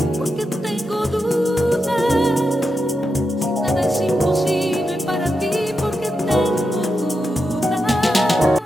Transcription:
0.00 1.53 D#3 medium
0.00 2.08 F#3 medium
0.00 1.54 A#3 medium
0.00 2.08 D#4 medium
0.00 1.29 F4 medium
0.00 1.29 F#4 medium
0.00 2.08 A#4 medium
0.00 4.16 C#5 medium
0.00 1.30 C#5 medium
0.00 0.13 D#5 medium
0.00 2.08 F5 medium
0.00 0.13 G#5 medium
0.00 low conga medium
0.14 shaker medium
0.26 low bongo medium
0.26 shaker medium
0.40 shaker medium
0.52 high bongo medium
0.52 shaker medium
0.66 shaker soft
0.78 shaker medium
0.93 high bongo medium
1.04 low conga medium
1.04 shaker medium
1.19 shaker soft
1.31 low bongo medium
1.31 shaker medium
1.45 shaker medium
1.57 high bongo medium
1.57 low conga medium
1.57 shaker medium
1.72 1.84 A#4 medium
1.72 1.83 D#5 medium
1.72 low bongo medium
1.72 shaker medium
1.83 1.98 G#4 medium
1.83 1.98 C#5 medium
1.83 shaker medium
1.98 2.24 F4 medium
1.98 2.24 A#4 medium
1.98 low bongo medium
1.98 shaker soft
2.08 4.15 C#3 medium
2.08 4.18 G#3 medium
2.08 4.16 B3 medium
2.08 6.27 C#4 medium
2.08 4.17 D#4 medium
2.08 4.18 F#4 medium
2.08 4.18 B4 medium
2.08 low conga medium
2.08 shaker medium
2.12 3.40 F#4 medium
2.12 3.41 C#5 medium
2.24 shaker medium
2.36 low bongo medium
2.36 shaker medium
2.51 shaker medium
2.62 high bongo medium
2.62 shaker medium
2.77 shaker soft
2.89 shaker medium
3.03 high bongo medium
3.15 low conga medium
3.15 shaker medium
3.30 shaker soft
3.41 3.56 F5 medium
3.41 3.55 A#5 medium
3.41 low bongo medium
3.41 shaker medium
3.56 3.68 D#5 medium
3.56 3.67 G#5 medium
3.56 shaker medium
3.68 3.82 C#5 medium
3.68 3.82 F#5 medium
3.68 high bongo medium
3.68 low conga medium
3.68 shaker medium
3.82 3.94 A#4 medium
3.82 3.94 D#5 medium
3.82 low bongo medium
3.82 shaker medium
3.94 4.08 G#4 medium
3.94 4.08 C#5 medium
3.94 shaker medium
4.09 4.21 F#4 medium
4.09 4.34 B4 medium
4.09 low bongo medium
4.09 shaker soft
4.18 6.26 D#3 medium
4.18 8.38 F#3 medium
4.18 6.26 D#4 medium
4.18 6.27 F4 medium
4.18 6.29 A#4 medium
4.18 6.29 D#5 medium
4.18 6.29 F5 medium
4.18 low conga medium
4.18 shaker medium
4.22 6.28 F#4 medium
4.22 6.29 C#5 medium
4.35 shaker medium
4.47 low bongo medium
4.47 shaker medium
4.61 shaker medium
4.73 high bongo medium
4.73 shaker medium
4.88 shaker soft
5.00 shaker medium
5.14 high bongo medium
5.26 low conga medium
5.26 shaker medium
5.40 shaker soft
5.52 low bongo medium
5.52 shaker medium
5.67 shaker medium
5.78 high bongo medium
5.78 low conga medium
5.78 shaker medium
5.93 low bongo medium
5.93 shaker medium
6.04 shaker medium
6.19 low bongo medium
6.19 shaker medium
6.29 8.36 G#3 medium
6.29 8.40 B3 medium
6.29 8.37 D#4 medium
6.29 8.40 D#4 medium
6.29 8.38 F#4 medium
6.29 8.40 G#4 medium
6.29 8.59 D#5 medium
6.29 low conga medium
6.29 shaker medium
6.33 7.87 A#4 medium
6.33 7.87 B4 medium
6.45 shaker medium
6.57 low bongo soft
6.57 shaker medium
6.72 shaker medium
6.83 high bongo medium
6.83 shaker medium
6.98 shaker soft
7.10 shaker medium
7.24 high bongo medium
7.24 shaker soft
7.36 low conga medium
7.36 shaker medium
7.50 shaker soft
7.62 7.87 F#5 medium
7.62 high bongo soft
7.62 low bongo medium
7.62 shaker medium
7.77 shaker medium
7.89 8.14 G#5 medium
7.89 snare medium
7.89 high bongo medium
7.89 low conga medium
7.89 shaker medium
8.03 8.15 B4 medium
8.03 8.15 F5 medium
8.03 snare medium
8.03 low bongo medium
8.03 shaker medium
8.15 8.29 D#5 medium
8.15 8.29 G#5 medium
8.15 8.40 A#5 medium
8.15 snare medium
8.15 shaker medium
8.30 8.43 C#5 medium
8.30 8.55 F#5 medium
8.30 snare medium
8.30 low bongo medium
8.30 shaker medium
8.39 8.59 D#3 medium
8.39 8.59 F#3 medium
8.39 8.59 C#4 medium
8.39 8.59 D#4 medium
8.39 8.59 F4 medium
8.39 8.59 F5 medium
8.39 low conga medium
8.39 shaker medium
8.43 8.59 F#4 medium
8.43 8.59 C#5 medium

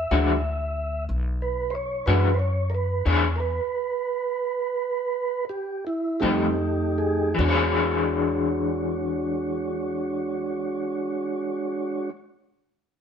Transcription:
0.00 1.05 E5 medium
0.11 1.06 D2 loud
0.11 0.31 E3 medium
0.11 0.41 F#3 soft
0.11 0.31 G#3 medium
0.11 0.41 G#3 soft
0.11 0.31 D4 medium
0.11 0.42 D4 medium
0.11 0.31 F#4 medium
1.09 2.04 B1 medium
1.42 1.74 B4 medium
1.70 1.74 C5 medium
1.75 2.06 C#5 loud
2.06 3.03 F#2 medium
2.06 2.27 E3 medium
2.06 2.27 G#3 medium
2.06 2.27 D4 medium
2.06 2.27 F#4 medium
2.06 2.38 B4 medium
2.34 2.39 C5 medium
2.39 2.72 C#5 medium
2.70 2.74 A#4 medium
2.75 3.06 B4 medium
3.05 3.58 E2 medium
3.05 3.26 E3 medium
3.05 3.26 D4 medium
3.05 3.26 G#4 medium
3.05 3.26 C#5 medium
3.36 3.40 A#4 medium
3.40 5.45 B4 loud
5.49 5.85 G4 medium
5.87 6.22 E4 medium
6.20 7.35 F2 loud
6.20 6.46 F3 medium
6.20 6.57 G3 medium
6.20 7.34 A3 medium
6.20 6.45 A3 medium
6.20 6.59 C4 loud
6.20 7.34 D#4 medium
6.20 6.45 D#4 medium
6.20 7.33 G4 medium
6.20 6.45 G4 medium
6.98 7.37 G#4 medium
7.35 12.10 E2 loud
7.35 12.10 E3 medium
7.35 12.10 G#3 medium
7.35 12.09 F#4 medium
7.35 12.10 C#5 medium
7.39 12.10 D4 medium
7.39 12.16 D4 medium
7.45 12.20 G#4 medium
7.45 12.24 C#5 medium

